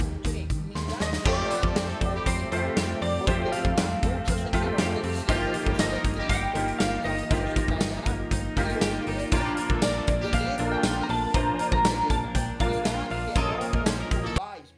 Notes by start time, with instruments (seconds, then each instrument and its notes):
Already playing: grand piano G3 A#3 D#4 G4, lead electric guitar G4
0.00 fm bass D#2, kick, closed hi-hat
0.25 fm bass D#2, kick, closed hi-hat
0.50 fm bass D#3, kick, closed hi-hat
0.75 fm bass D#2, grand piano C6, snare
0.88 snare
1.00 fm bass D#2, lead electric guitar D#5, snare
1.13 snare
1.25 fm bass F2, clean electric guitar F3 G4, horn section G3 G4, grand piano A3 C4 F4 G4, lead electric guitar D5, kick, crash
1.50 clean electric guitar A3, closed hi-hat
1.63 fm bass F2, horn section A3 A4, kick
1.75 fm bass F2, horn section C4 C5, clean electric guitar C4, snare, closed hi-hat
1.88 horn section A3 A4
2.01 fm bass F2, clean electric guitar A3, kick, closed hi-hat
2.14 horn section G3 G4
2.26 fm bass F2, clean electric guitar C4, lead electric guitar C5, kick, closed hi-hat
2.51 fm bass F2, grand piano A3 C4 F4 G4, clean electric guitar A3, lead electric guitar C5, closed hi-hat
2.77 fm bass F2, clean electric guitar G4, snare, closed hi-hat
3.02 fm bass F2, clean electric guitar C4, lead electric guitar D5, open hi-hat
3.27 fm bass F2, clean electric guitar F3 G4, grand piano A3 C4 F4 G4, lead electric guitar C5, kick, closed hi-hat
3.52 clean electric guitar A3, lead electric guitar F5, closed hi-hat
3.65 fm bass F2, kick
3.77 fm bass F2, clean electric guitar C4, snare, closed hi-hat
4.03 fm bass F2, clean electric guitar A3, kick, closed hi-hat
4.28 fm bass F2, clean electric guitar C4, kick, closed hi-hat
4.53 fm bass F2, grand piano A3 C4 F4 G4 A5, clean electric guitar A3, kick, closed hi-hat
4.66 grand piano G5
4.78 fm bass F2, clean electric guitar G4, grand piano F5, snare, closed hi-hat
5.03 fm bass F2, clean electric guitar C4, open hi-hat
5.16 closed hi-hat
5.28 fm bass G1, clean electric guitar F3 G4, horn section F3 F4, grand piano A#3 D#4 F4 G4, kick, closed hi-hat
5.54 clean electric guitar A#3, closed hi-hat
5.66 fm bass G1, horn section G3 G4, kick
5.79 fm bass G1, horn section A3 A4, clean electric guitar D#4, lead electric guitar D#5, snare, closed hi-hat, tambourine
5.92 horn section A#3 A#4
6.04 fm bass G1, clean electric guitar A#3, kick, closed hi-hat
6.18 horn section G3 G4
6.29 fm bass G1, clean electric guitar D#4, lead electric guitar G5, kick, closed hi-hat
6.54 fm bass G1, grand piano A#3 D#4 F4 G4, clean electric guitar A#3, closed hi-hat
6.68 closed hi-hat
6.79 fm bass G1, clean electric guitar G4, lead electric guitar F5, snare, closed hi-hat, tambourine
7.04 fm bass G1, clean electric guitar D#4, lead electric guitar D#5, open hi-hat
7.18 closed hi-hat
7.30 fm bass G1, clean electric guitar F3 G4, grand piano A#3 D#4 F4 G4, kick, closed hi-hat
7.56 clean electric guitar A#3, kick, closed hi-hat
7.68 fm bass G1, kick
7.80 fm bass G1, clean electric guitar D#4, snare, closed hi-hat, tambourine
8.06 fm bass G1, clean electric guitar A#3, kick, closed hi-hat
8.31 fm bass G1, clean electric guitar D#4, kick, closed hi-hat
8.56 fm bass G1, grand piano A#3 D#4 F4 G4, clean electric guitar A#3, kick, closed hi-hat
8.69 closed hi-hat
8.81 fm bass G1, clean electric guitar G4, snare, closed hi-hat, tambourine
9.07 fm bass G1, clean electric guitar D#4, open hi-hat
9.19 closed hi-hat
9.31 fm bass A#1, clean electric guitar F3 F4, horn section G3 G4, grand piano A#3 C#4 F4 A#4, kick, closed hi-hat
9.38 grand piano D4
9.57 clean electric guitar A#3, closed hi-hat
9.70 fm bass A#1, horn section A3 A4, kick
9.82 fm bass A#1, horn section A#3 A#4, clean electric guitar D4, lead electric guitar D5, snare, closed hi-hat, tambourine
9.96 horn section A3 A4
10.07 fm bass A#1, clean electric guitar A#3, kick, closed hi-hat
10.21 horn section G3 G4
10.33 fm bass A#1, clean electric guitar D4, lead electric guitar F5, kick, closed hi-hat
10.58 fm bass A#1, grand piano A#3 D4 F4 A4, clean electric guitar A#3, closed hi-hat
10.65 grand piano A#4
10.72 lead electric guitar G5
10.83 fm bass A#1, clean electric guitar F4, snare, closed hi-hat, tambourine
11.03 lead electric guitar A#5
11.09 fm bass A#1, clean electric guitar D4, lead electric guitar A5, open hi-hat
11.34 fm bass A#1, clean electric guitar F3 F4, grand piano A#3 D4 F4 C5, lead electric guitar A#5, kick, closed hi-hat
11.59 clean electric guitar A#3, closed hi-hat
11.72 fm bass A#1, lead electric guitar A#5, kick
11.85 fm bass A#1, clean electric guitar D4, snare, closed hi-hat, tambourine
12.09 fm bass A#1, clean electric guitar A#3, lead electric guitar A5, kick, closed hi-hat
12.35 fm bass A#1, clean electric guitar D4, lead electric guitar G5, kick, closed hi-hat
12.60 fm bass A#1, clean electric guitar A#3, grand piano A#3 D4 F4 A#4, lead electric guitar F5, kick, closed hi-hat
12.72 closed hi-hat
12.85 fm bass A#1, clean electric guitar F4, snare, closed hi-hat, tambourine
13.10 fm bass A#1, clean electric guitar D4, lead electric guitar F5, open hi-hat
13.35 fm bass A#1, clean electric guitar F3 F4, horn section A3 A4, grand piano A#3 C#4 F4 A#4, lead electric guitar D#5, kick, closed hi-hat
13.60 clean electric guitar A#3, closed hi-hat
13.73 fm bass A#1, horn section A#3 A#4, kick
13.86 fm bass A#1, horn section C4 C5, clean electric guitar C#4, snare, closed hi-hat, tambourine
13.99 horn section A#3 A#4
14.11 fm bass A#1, clean electric guitar A#3, kick, closed hi-hat
14.24 horn section A#3 A4